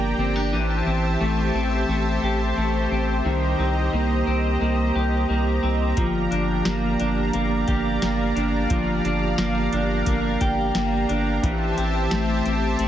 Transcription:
Already playing: G1 F3 A#3 D4 G4 D5 G5 A#5
0.18 G1 C4
0.36 D4
0.51 A1 E3 C5 E5 A5
0.86 A1 C4
1.21 A1 A3
1.54 A1 C4
1.88 A1 A3
2.22 A1 G4
2.57 A1 A3
2.91 A1 C4
3.25 C2 D#3 D#5 A#5
3.59 C2 C4
3.93 C2 A#3
4.27 C2 C4
4.61 C2 A#3
4.95 C2 G4
5.29 C2 A#3
5.63 C2 C4
5.97 G1 F3 D5 F5, kick, closed hi-hat
6.31 G1 D4, closed hi-hat
6.65 G1 A#3, snare, closed hi-hat
7.00 G1 D4, closed hi-hat
7.33 G1 A#3, closed hi-hat
7.68 G1 G4, kick, closed hi-hat
8.02 G1 A#3, snare, closed hi-hat
8.36 G1 D4, closed hi-hat
8.70 G1 F3, kick, closed hi-hat
9.05 G1 D4, closed hi-hat
9.38 G1 A#3, snare, closed hi-hat
9.73 G1 D4, closed hi-hat
10.06 G1 A#3, kick, closed hi-hat
10.41 G1 G4, kick, closed hi-hat
10.75 G1 A#3, snare, closed hi-hat
11.09 G1 D4, closed hi-hat
11.42 A1 E3 G4 C5 E5 A5, kick, closed hi-hat
11.77 A1 C4, closed hi-hat
12.11 A1 A3, snare, closed hi-hat
12.46 A1 C4, closed hi-hat
12.79 A1 A3, closed hi-hat

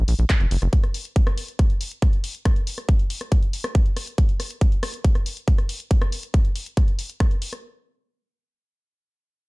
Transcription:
0.08 A#1, open hi-hat
0.19 A#1, closed hi-hat
0.30 kick, cross-stick, clap, closed hi-hat
0.40 F#1, closed hi-hat
0.51 F#1, open hi-hat
0.62 F#1, cross-stick, closed hi-hat
0.73 kick, closed hi-hat
0.84 cross-stick, closed hi-hat
0.94 open hi-hat
1.05 closed hi-hat
1.16 kick, closed hi-hat
1.27 cross-stick, closed hi-hat
1.38 open hi-hat
1.48 closed hi-hat
1.59 kick, cross-stick, closed hi-hat
1.70 closed hi-hat
1.81 open hi-hat
1.91 closed hi-hat
2.02 kick, cross-stick, closed hi-hat
2.13 closed hi-hat
2.24 open hi-hat
2.35 closed hi-hat
2.45 kick, cross-stick, closed hi-hat
2.56 closed hi-hat
2.67 open hi-hat
2.78 cross-stick, closed hi-hat
2.89 kick, closed hi-hat
2.99 closed hi-hat
3.10 open hi-hat
3.21 cross-stick, closed hi-hat
3.32 kick, closed hi-hat
3.43 closed hi-hat
3.53 open hi-hat
3.64 cross-stick, closed hi-hat
3.75 kick, closed hi-hat
3.86 closed hi-hat
3.97 cross-stick, open hi-hat
4.07 closed hi-hat
4.18 kick, closed hi-hat
4.29 closed hi-hat
4.40 cross-stick, open hi-hat
4.50 closed hi-hat
4.61 kick, closed hi-hat
4.72 closed hi-hat
4.83 cross-stick, open hi-hat
4.94 closed hi-hat
5.04 kick, closed hi-hat
5.15 cross-stick, closed hi-hat
5.26 open hi-hat
5.37 closed hi-hat
5.48 kick, closed hi-hat
5.58 cross-stick, closed hi-hat
5.69 open hi-hat
5.80 closed hi-hat
5.91 kick, closed hi-hat
6.02 cross-stick, closed hi-hat
6.12 open hi-hat
6.23 closed hi-hat
6.34 kick, cross-stick, closed hi-hat
6.45 closed hi-hat
6.56 open hi-hat
6.66 closed hi-hat
6.77 kick, cross-stick, closed hi-hat
6.88 closed hi-hat
6.99 open hi-hat
7.10 closed hi-hat
7.20 kick, cross-stick, closed hi-hat
7.31 closed hi-hat
7.42 open hi-hat
7.53 cross-stick

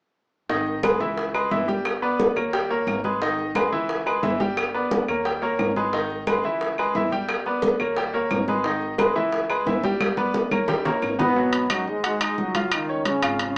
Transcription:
0.49 G#1 D#3 D#4 D#5, high bongo, high conga
0.67 high bongo, high conga
0.83 G#3 G#4 B4, high bongo, high conga, claves
1.00 C#2 E3 E4 E5, high conga
1.17 high bongo, high conga
1.34 G#3 G#4 B4, high bongo, high conga, claves
1.51 G1 E3 E4 E5, high bongo, low bongo, high conga
1.68 G3 G4 G5, high bongo, high conga
1.85 high bongo, high conga, claves
2.02 B3 B4 D5, high bongo, high conga
2.19 high bongo, high conga
2.36 D#2 A#3 A#4 C#5, high conga, claves
2.53 G3 G4 G5, high bongo, high conga
2.70 A#3 A#4 C#5, high bongo, high conga
2.87 G#1, high bongo, low bongo, high conga, claves
3.04 G#3 G#4 B4, high bongo, high conga
3.21 D#3 D#4 D#5, high bongo, high conga
3.38 high bongo, high conga
3.55 G#3 G#4 B4, high bongo, high conga, claves
3.72 C#2 E3 E4 E5, high conga
3.89 high bongo, high conga
4.06 G#3 G#4 B4, high bongo, high conga, claves
4.23 G1 E3 E4 E5, high bongo, low bongo, high conga
4.40 G3 G4 G5, high bongo, high conga
4.57 high bongo, high conga, claves
4.74 B3 B4 D5, high bongo, high conga
4.91 high bongo, high conga
5.08 D#2 A#3 A#4 C#5, high conga, claves
5.25 G3 G4 G5, high bongo, high conga
5.42 A#3 A#4 C#5, high bongo, high conga
5.59 G#1, high bongo, low bongo, high conga, claves
5.76 G#3 G#4 B4, high bongo, high conga
5.93 D#3 D#4 D#5, high bongo, high conga
6.10 high bongo, high conga
6.27 G#3 G#4 B4, high bongo, high conga, claves
6.44 C#2 E3 E4 E5, high conga
6.61 high bongo, high conga
6.78 G#3 G#4 B4, high bongo, high conga, claves
6.95 G1 E3 E4 E5, high bongo, low bongo, high conga
7.12 G3 G4 G5, high bongo, high conga
7.29 high bongo, high conga, claves
7.46 B3 B4 D5, high bongo, high conga
7.62 high bongo, high conga
7.80 D#2 A#3 A#4 C#5, high conga, claves
7.97 G3 G4 G5, high bongo, high conga
8.13 A#3 A#4 C#5, high bongo, high conga
8.30 G#1, high bongo, low bongo, high conga, claves
8.48 G#3 G#4 B4, high bongo, high conga
8.64 D#3 D#4 D#5, high bongo, high conga
8.81 high bongo, high conga
8.98 G#3 G#4 B4, high bongo, high conga, claves
9.16 C#2 E3 E4 E5, high conga
9.32 high bongo, high conga
9.50 G#3 G#4 B4, high bongo, high conga, claves
9.66 G1 E3 E4 E5, high bongo, low bongo, high conga
9.83 G3 G4 G5, high bongo, high conga
10.00 high bongo, high conga, claves
10.17 B3 B4 D5, high bongo, high conga
10.34 high bongo, high conga
10.51 D#2 A#3 A#4 C#5, high conga, claves
10.68 G3 G4 G5, high bongo, low conga
10.85 A#3 A#4 C#5, high bongo, low conga
11.02 G#1, low bongo, claves
11.19 B2 B3 B4 D#5, low bongo, low conga
11.36 F#3 F#4, high conga
11.53 high conga, high timbale
11.70 F#2 F#3 D#4 D#5, high conga, high timbale, claves
11.87 D#2 G#2 G#3, high conga
12.03 G#2 G#3 F#4 F#5, high conga, high timbale
12.21 D#4 D#5, high conga, high timbale, claves
12.38 C#2 F#2 F#3, high conga
12.55 F4 F5, high conga, high timbale
12.72 D#3 D#4, high conga, high timbale, claves
12.89 C#4 C#5, high conga
13.05 C#3 C#4, high conga, high timbale
13.23 G#1 F4 F5, high timbale, claves
13.39 C#3 C#4, high conga, high timbale

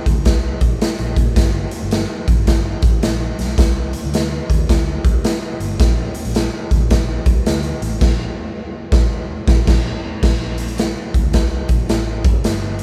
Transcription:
0.06 D2, kick, closed hi-hat
0.25 C2, kick, snare, closed hi-hat
0.61 A#1, kick, closed hi-hat
0.81 muted fingered electric bass stroke, snare, closed hi-hat
0.98 A#1, closed hi-hat
1.16 A#2, kick, closed hi-hat
1.36 G1, kick, snare, closed hi-hat
1.71 closed hi-hat
1.82 G1
1.91 snare, closed hi-hat
2.28 A#1, kick, closed hi-hat
2.38 G1
2.47 kick, snare, closed hi-hat
2.82 A1, kick, closed hi-hat
3.03 A#1, snare, closed hi-hat
3.39 B1, snare, closed hi-hat
3.58 C2, kick, snare, closed hi-hat
3.93 closed hi-hat
4.04 D2
4.14 snare, closed hi-hat
4.50 D#2, kick, closed hi-hat
4.69 D2, kick, snare, closed hi-hat
5.04 C2, kick, closed hi-hat
5.24 C3, snare, closed hi-hat
5.60 G1, closed hi-hat
5.80 A#1, kick, snare, closed hi-hat
6.14 closed hi-hat
6.25 A#1, closed hi-hat
6.35 snare, closed hi-hat
6.71 D2, kick, closed hi-hat
6.80 A#1
6.90 kick, snare, closed hi-hat
7.26 C2, kick, closed hi-hat
7.46 D2, snare, closed hi-hat
7.63 closed hi-hat
7.81 A1, closed hi-hat
8.01 A#1, kick, snare, crash
8.92 A#1, kick, snare
9.48 A#1, kick, snare
9.67 A#1, kick, snare, crash
10.23 A#1, kick, snare, crash
10.58 closed hi-hat
10.68 closed hi-hat
10.78 snare, closed hi-hat
11.14 C2, kick, closed hi-hat
11.24 D2
11.33 C2, kick, snare, closed hi-hat
11.69 A#1, kick, closed hi-hat
11.89 A1, snare, closed hi-hat
12.25 G1, kick, closed hi-hat
12.44 G1, snare, closed hi-hat
12.79 closed hi-hat

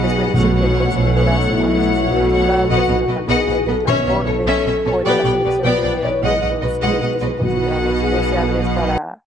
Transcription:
Already playing: B1 B2 F#3 B3 D#4 F#4 G#4 B4 D#5 F#5
0.16 B4
0.33 B1 B2 A3 F#4 C#5 F#5
0.54 A3 C#4 C#5 F#5
0.76 F#4
0.92 B1 B2 C#4 A4
1.14 A3 C#5 F#5
1.33 D#4 A4
1.51 B1 B2 E4
1.73 A3 C#4 C#5 F#5
1.93 F#4
2.10 B1 B2 F#4 A4
2.31 A3 C#5 F#5
2.51 A4
2.69 B1 B2 B3 F#4 D#5 F#5
2.88 B1 B2 B3 D#4 D#5 F#5
3.08 B1 B2 B3 F#4 B4 D#5
3.27 B1 B2 B3 G#4 B4 D#5 F#5
3.47 B1 B2 B3 D#5 F#5
3.66 B1 B2 B3 A4 B4 D#5
3.86 B1 B2 C#4 B4 C#5 E5
4.05 B1 B2 C#4 C#5 E5
4.26 B1 B2 C#4 E4 A4 C#5
4.45 B1 B2 C#4 A4 C#5 E5
4.65 B1 B2 C#4 C#5 E5
4.85 B1 B2 C#4 A4 C#5
5.03 B1 B2 B3 G4 D5 G5
5.23 B1 B2 B3 D4 D5 G5
5.44 B1 B2 B3 G4 B4 D5
5.62 B1 B2 B3 B4 D5 G5
5.82 B1 B2 B3 D5 G5
6.02 B1 B2 B3 B4 C#5 D5
6.22 B1 B2 G#3 D#5 F#5
6.41 B1 B2 G#3 D#4 D#5 F#5
6.61 B1 B2 G#3 F#4 B4 D#5
6.81 B1 B2 G#3 G#4 D#5 F#5
7.01 B1 B2 G#3 D#5 F#5
7.21 B1 B2 G#3 G#4 B4 D#5
7.40 B1 B2 B3 D#5 F#5
7.44 F#4
7.62 D#4
7.82 F#4
8.02 G#4 B4
8.22 D#5
8.42 A4 B4
8.61 F#3 B3 B4 D#5 F#5
8.81 D#4

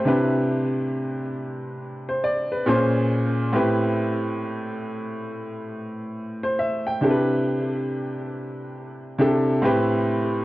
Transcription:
Already playing: C5
0.05 C3 D4 E4 G4 B4
2.09 C5
2.24 D5
2.52 B4
2.66 A#2 C#4 F4 G#4 C5
3.53 A2 C4 E4 G4 B4
6.43 C5
6.59 E5
6.87 G5
7.01 C3 D4 E4 G4 A4
7.10 B4
9.18 C3 D4 E4 G4 A4
9.62 A2 C4 E4 G4 B4

